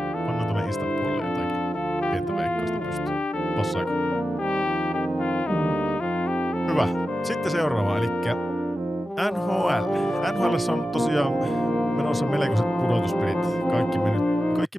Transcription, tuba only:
0.00 0.13 D2 soft
0.14 0.69 E2 medium
0.68 1.21 G2 medium
1.21 1.74 F2 medium
1.75 2.29 D2 medium
2.27 2.81 E2 medium
2.81 3.15 D2 medium
3.34 3.83 D#2 medium
3.86 4.40 F2 medium
4.39 4.94 D#2 medium
4.92 5.45 F2 medium
5.45 5.98 D2 medium
6.00 7.09 F2 medium
7.07 7.63 G2 medium
7.63 9.01 F2 soft
9.32 12.56 A#1 medium
12.55 14.17 A1 medium
14.15 14.65 A#1 medium

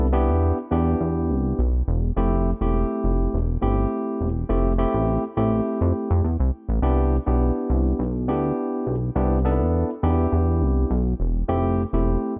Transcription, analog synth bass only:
0.00 0.30 C2 loud
0.29 0.52 E2 loud
0.71 0.95 E2 medium
1.01 1.31 E2 medium
1.30 1.54 C2 loud
1.59 1.82 B1 medium
1.88 2.12 E1 loud
2.17 2.53 F1 loud
2.61 2.85 E1 medium
3.04 3.28 F1 medium
3.34 3.57 E1 medium
3.63 3.86 G1 loud
4.21 4.45 E1 medium
4.50 4.86 F1 loud
4.94 5.18 A1 medium
5.37 5.61 A1 medium
5.81 5.93 F2 loud
6.11 6.22 F2 medium
6.24 6.37 E2 medium
6.40 6.51 C2 medium
6.69 6.80 A1 medium
6.82 7.19 C2 medium
7.27 7.51 B1 medium
7.70 7.94 C2 medium
7.99 8.30 B1 medium
8.28 8.52 D2 loud
8.87 9.10 B1 medium
9.16 9.62 C2 loud
9.60 9.84 E2 medium
10.03 10.27 E2 medium
10.32 10.63 E2 medium
10.61 10.85 C2 loud
10.91 11.14 B1 medium
11.20 11.44 E1 medium
11.49 11.85 F1 loud
11.93 12.17 E1 medium
12.36 12.40 G1 medium

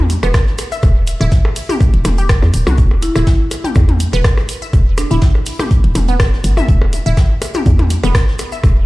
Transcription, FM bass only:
0.00 0.17 E2 loud
0.23 0.31 E1 medium
0.83 1.15 E1 loud
1.21 1.29 D1 loud
1.94 2.02 E1 medium
2.05 2.42 E1 medium
2.42 2.51 E2 loud
2.54 2.63 D1 medium
2.67 2.75 B1 loud
2.78 3.10 E1 loud
3.16 3.24 D1 loud
3.76 4.07 E2 loud
4.13 4.21 E1 medium
4.73 5.05 E1 loud
5.11 5.19 D1 loud
5.84 5.92 E1 medium
5.95 6.39 E1 loud
6.44 6.62 G1 medium
6.68 7.00 E1 loud
7.06 7.14 D1 loud
7.66 7.98 E2 loud
8.04 8.12 E1 medium
8.64 8.85 E1 loud

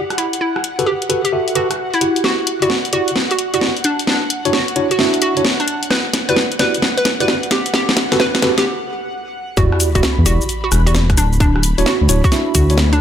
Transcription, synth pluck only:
0.18 0.36 E4 medium
0.41 0.59 E4 medium
0.86 1.09 G4 medium
1.25 1.47 G4 medium
1.56 1.78 F#4 medium
1.94 2.16 E4 medium
2.24 2.47 F#4 loud
2.62 2.85 F#4 medium
2.93 3.16 F#4 medium
3.31 3.44 F#4 medium
3.54 3.76 F#4 medium
3.85 4.02 D4 medium
4.08 4.25 D4 medium
4.53 4.76 F#4 medium
4.91 5.13 F#4 loud
5.22 5.44 F#4 medium
5.60 5.82 D4 medium
5.91 6.13 B4 loud
6.29 6.51 B4 medium
6.59 6.82 B4 loud
6.97 7.10 B4 medium
7.20 7.43 B4 medium
7.51 7.69 G4 medium
7.74 7.92 G4 medium
8.20 8.42 B4 loud
8.58 8.66 G4 medium
9.57 9.80 F#4 loud
9.95 10.17 F#4 loud
10.26 10.48 F#4 loud
10.64 10.76 F#4 medium
10.86 11.09 F#4 loud
11.18 11.35 D4 medium
11.40 11.58 D4 medium
11.86 12.09 F#4 medium
12.24 12.47 F#4 medium
12.55 12.77 F#4 medium
12.93 13.00 D4 medium

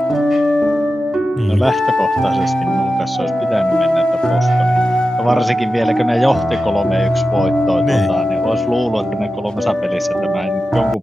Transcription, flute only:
0.00 0.15 E5 medium
0.14 1.16 D5 medium
1.67 2.20 A5 medium
2.18 3.16 G5 medium
3.15 3.24 F#5 soft
3.22 4.28 E5 medium
4.26 5.30 F#5 medium
5.30 5.79 F#5 medium
5.84 5.98 F#5 medium
5.96 6.15 F#5 medium
5.96 6.01 G5 soft
6.14 6.18 E5 soft
6.14 6.36 F#5 medium
6.35 9.37 E5 medium
9.59 10.40 D5 medium
10.45 10.75 D5 soft
10.74 10.94 E5 medium

